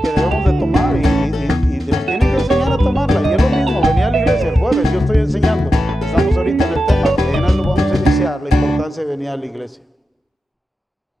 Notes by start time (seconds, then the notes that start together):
Already playing: A4
0.04 snare
0.16 C#2 A3 E4 F#4, snare, low agogo
0.31 G4, high conga
0.45 D3 F#4, kick
0.61 D2 E4
0.74 A#1 A3 D4 E4 F#4, snare, low conga, low agogo
0.91 C#4, high conga
1.03 A1 E3 A3 C#4 A4, kick, snare, low agogo
1.33 A3 C#4 A4
1.49 E2, snare, high conga, low conga, low agogo
1.63 kick
1.79 snare
1.91 A3 C#4 A4, snare, low conga, low agogo
2.08 F#4
2.21 G1 B3 D4 G4, kick
2.37 B4, snare
2.50 E1 D4 G4 C#5, snare, low agogo
2.67 A#4, high conga
2.79 G2 B4, kick
2.96 G1 C#5
3.09 G2 D4 G4 D5, snare, low conga, low agogo
3.24 D#5, high conga
3.38 D2 E3 A3 E4 F#4, muted clean electric guitar stroke, kick, snare, low agogo
3.53 F#5
3.66 A3 E4 F#4 A5
3.83 A1 G5, snare, high conga, low agogo
3.97 F#5, kick
4.14 E5
4.26 A3 E4 D5, snare, low conga, low agogo
4.42 B4, high conga
4.56 A4, kick
4.71 D4, snare
4.84 C#2 A3 E4 F#4, snare, low agogo
5.01 high conga
5.14 D3, kick
5.29 D2
5.43 E2 A3 E4 F#4, snare, low conga, low agogo
5.59 high conga
5.72 A1 E3 A3 C#4 A4, kick, snare, low agogo
5.89 B4
6.01 A3 C#4 A4
6.17 E2 G4, snare, high conga, low conga, low agogo
6.31 A4, kick
6.47 C#4
6.59 A3 C#4 E4 A4, snare, low conga, low agogo
6.76 A4, high conga
6.88 G1 B3 D4 G4 B4, kick
7.05 C#5, snare
7.18 E1 D4 G4 B4, snare, low agogo
7.34 D5, high conga
7.48 G2, kick, snare
7.64 G1, high conga
7.76 G2 D4 G4, snare, low conga, low agogo
7.93 snare, high conga
8.05 D2 E3 D4 F#4, muted steel-string acoustic guitar stroke, kick, snare, high conga, low agogo
8.51 D2 E3 D4 F#4, muted steel-string acoustic guitar stroke, kick, crash, high conga, low agogo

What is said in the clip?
debemos de tomar y, y, nos tienen que enseñar a tomarla. Y es lo mismo, venía a la iglesia el jueves, yo estoy enseñando, estamos ahorita en el tema, apenas lo vamos a iniciar, la importancia de venir a la iglesia